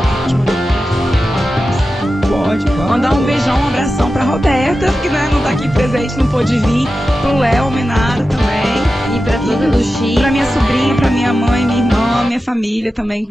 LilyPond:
<<
  \new Staff \with { instrumentName = "Harmonica" } { \time 4/4 \key g \mixolydian \tempo 4 = 136 r1 | r8 f''8 d''8 f''8 d''8 f''8 d''8 f''8 | d''8 g'2 r4. | r8 f''8 d''8 f''8 d''8 f''8 d''8 f''8 |
d''8 g'2 r8 g''8 f''8~ | f''4 bes'8 g'8 r2 | d'''4 bes''8 g''8 f''8 g''8 f''8 d''8 | }
  \new Staff \with { instrumentName = "Transistor combo organ" } { \time 4/4 \key g \mixolydian <f' c'' e''>4 <f' c'' f''>4 <f' c'' f''>4 <f' c'' e''>4 | r1 | r1 | r1 |
r1 | <d' g' b'>4 <d' g' b'>8 <d' g' a'>8 <d' g' b'>4 <d' g' a'>4 | <d' g' b'>4 <d' g' b'>8 <d' g' b'>8 <d' g' b'>4 <c' g' c''>8 <c' g' c''>8 | }
  \new Staff \with { instrumentName = "Overdriven electric guitar" } { \clef bass \time 4/4 \key g \mixolydian <f, c f>8 <f, c>8 <f c' f'>8 <f, c f>4 <a, e a>8 <c g c'>8 <f, c f>8 | <g b d'>8 <g d'>8 <g d'>8 <g d'>8 <g d'>8 <g d'>8 <g d'>8 <g b d'>8 | <g b d'>8 <g d'>8 <g d'>8 <g d'>8 <g d'>8 <g d'>8 <c g c'>8 <c g c'>8 | <g, d g>8 <g, d>8 <g, d>8 <g, d>8 <g, d>8 <g, d>8 <g, d>8 <g, d g>8 |
<g, d g>8 <g, d>8 <g, d>8 <g, d>8 <g, d>8 <g, d>8 <d a d'>8 <c g c'>8 | <g b d'>8 <g d'>8 <g d'>8 <g d'>8 <g d'>8 <g d'>8 <g d'>8 <g b d'>8 | <g b d'>8 <g d'>8 <g d'>8 <g d'>8 <g d'>8 <g d'>8 <c g c'>8 <c g c'>8 | }
  \new Staff \with { instrumentName = "Picked electric bass" } { \clef bass \time 4/4 \key g \mixolydian f,,8 f,,8 f,8 f,,4 a,,8 c,8 f,,8 | g,,8 g,,8 g,,4 g,,8 f,8 g,,8 g,,8 | g,,8 g,,8 g,,8 g,8 f,,8 d,8 c,8 c,8 | g,,8 g,,8 g,,4 g,,8 f,8 g,,8 g,,8 |
g,,8 g,,8 g,,8 g,8 f,,8 g,,8 d,8 c,8 | g,,8 g,,8 g,,4 g,,8 f,8 g,,8 g,,8 | g,,8 g,,8 g,,8 g,8 f,,8 g,,8 c,8 c,8 | }
  \new DrumStaff \with { instrumentName = "Drums" } \drummode { \time 4/4 <hho bd>4 <hho sn>8 bd8 hho8 bd8 sn8 toml16 tomfh16 | <hho bd>4 <hho bd sn>4 <hho bd>4 <hho bd sn>4 | <hho bd>4 <hho bd sn>4 <hho bd>4 <hho bd sn>4 | <hho bd>4 <hho bd sn>4 <hho bd>4 <hho bd sn>4 |
<hho bd>4 <hho bd sn>4 <bd sn>16 sn8 sn16 <bd sn>8 sn16 sn16 | <hho bd>4 <hho bd sn>4 <hho bd>4 <hho bd sn>4 | <hho bd>4 <hho bd sn>4 <hho bd>4 <hho bd sn>4 | }
>>